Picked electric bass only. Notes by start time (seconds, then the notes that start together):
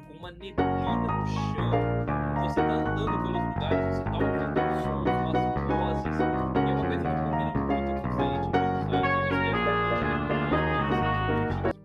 0.58 F#1
0.87 A#1
1.09 G#1
1.58 A#1
2.08 D2
2.57 D#2
2.85 G#1
3.07 A#1
3.56 F#1
4.06 G#1
4.34 D2
4.56 D#2
4.84 C#2
5.06 B1
5.56 C#2
6.05 D#2
6.33 C2
6.55 C#2
6.83 F2
7.05 D#2
7.55 C#2
8.04 B1
8.32 F1
8.53 F#1
8.81 G#1
9.03 F#1
9.52 A#1
10.02 D2
10.30 D2
10.51 D#2
10.78 C#2
11.01 G#1
11.50 F#1